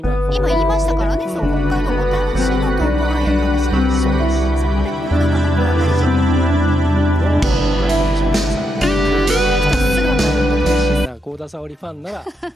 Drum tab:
CC |--------|--------|x-------|
HH |--------|--------|-xxxxxxx|
SD |--------|--------|--o---o-|
BD |--------|--------|o----o--|